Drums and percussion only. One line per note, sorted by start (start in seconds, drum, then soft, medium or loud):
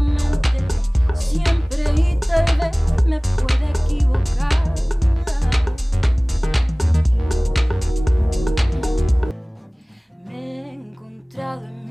0.08 kick medium
0.19 open hi-hat loud
0.19 shaker medium
0.33 cross-stick soft
0.33 closed hi-hat medium
0.33 mid tom medium
0.33 shaker soft
0.44 kick loud
0.44 clap loud
0.44 closed hi-hat medium
0.44 shaker soft
0.59 closed hi-hat soft
0.59 mid tom medium
0.70 cross-stick medium
0.70 open hi-hat medium
0.70 shaker medium
0.84 closed hi-hat medium
0.84 shaker soft
0.95 kick loud
0.95 closed hi-hat medium
0.95 shaker soft
1.09 cross-stick medium
1.20 open hi-hat loud
1.20 shaker medium
1.35 closed hi-hat medium
1.35 mid tom loud
1.35 shaker soft
1.46 kick loud
1.46 cross-stick medium
1.46 clap loud
1.46 closed hi-hat medium
1.46 shaker soft
1.71 open hi-hat loud
1.71 shaker medium
1.86 cross-stick medium
1.86 closed hi-hat soft
1.86 shaker soft
1.97 kick loud
1.97 closed hi-hat medium
1.97 shaker soft
2.11 kick medium
2.22 cross-stick medium
2.22 open hi-hat loud
2.22 shaker medium
2.37 closed hi-hat medium
2.37 shaker soft
2.48 kick loud
2.48 clap loud
2.48 closed hi-hat medium
2.48 shaker soft
2.62 cross-stick medium
2.62 closed hi-hat soft
2.62 mid tom medium
2.73 open hi-hat loud
2.73 shaker medium
2.87 closed hi-hat medium
2.87 mid tom medium
2.87 shaker soft
2.98 kick loud
2.98 cross-stick medium
2.98 closed hi-hat medium
2.98 shaker soft
3.24 open hi-hat loud
3.24 shaker medium
3.38 cross-stick medium
3.38 closed hi-hat medium
3.38 shaker soft
3.49 kick loud
3.49 clap loud
3.49 closed hi-hat medium
3.49 shaker soft
3.75 cross-stick medium
3.75 open hi-hat loud
3.75 shaker medium
3.89 closed hi-hat soft
3.89 shaker soft
4.00 kick loud
4.00 closed hi-hat medium
4.00 shaker soft
4.14 kick medium
4.14 cross-stick medium
4.26 open hi-hat loud
4.26 shaker medium
4.40 closed hi-hat soft
4.40 mid tom medium
4.40 shaker soft
4.51 kick loud
4.51 cross-stick medium
4.51 clap loud
4.51 closed hi-hat medium
4.51 shaker soft
4.65 closed hi-hat soft
4.65 mid tom medium
4.76 open hi-hat medium
4.76 shaker medium
4.91 cross-stick medium
4.91 closed hi-hat medium
4.91 shaker soft
5.02 kick loud
5.02 closed hi-hat medium
5.02 shaker soft
5.27 cross-stick medium
5.27 open hi-hat loud
5.27 shaker medium
5.42 closed hi-hat medium
5.42 mid tom loud
5.42 shaker soft
5.53 kick loud
5.53 clap loud
5.53 closed hi-hat medium
5.53 shaker soft
5.67 cross-stick medium
5.67 closed hi-hat soft
5.78 open hi-hat medium
5.78 shaker medium
5.92 closed hi-hat soft
5.92 shaker soft
6.03 kick loud
6.03 cross-stick medium
6.03 clap medium
6.03 closed hi-hat medium
6.03 shaker soft
6.18 kick medium
6.18 closed hi-hat soft
6.29 open hi-hat loud
6.29 shaker medium
6.43 cross-stick medium
6.43 closed hi-hat soft
6.43 shaker soft
6.54 kick loud
6.54 clap loud
6.54 closed hi-hat medium
6.54 shaker soft
6.69 closed hi-hat soft
6.69 mid tom medium
6.80 cross-stick medium
6.80 open hi-hat medium
6.80 shaker medium
6.94 closed hi-hat soft
6.94 mid tom medium
6.94 shaker soft
7.05 kick loud
7.05 closed hi-hat medium
7.05 shaker soft
7.31 cross-stick medium
7.31 open hi-hat loud
7.31 shaker medium
7.45 closed hi-hat medium
7.45 shaker soft
7.56 kick loud
7.56 clap loud
7.56 closed hi-hat medium
7.56 shaker soft
7.70 cross-stick medium
7.81 open hi-hat loud
7.81 shaker medium
7.96 closed hi-hat soft
7.96 shaker soft
8.07 kick loud
8.07 cross-stick medium
8.07 closed hi-hat medium
8.07 shaker soft
8.21 kick medium
8.32 open hi-hat loud
8.32 shaker medium
8.47 cross-stick medium
8.47 closed hi-hat soft
8.47 mid tom medium
8.47 shaker soft
8.58 kick loud
8.58 clap loud
8.58 closed hi-hat medium
8.58 shaker soft
8.72 closed hi-hat soft
8.72 mid tom medium
8.83 cross-stick medium
8.83 open hi-hat medium
8.83 shaker medium
8.98 closed hi-hat soft
8.98 shaker soft
9.08 kick loud
9.08 closed hi-hat medium
9.08 shaker soft
9.23 cross-stick medium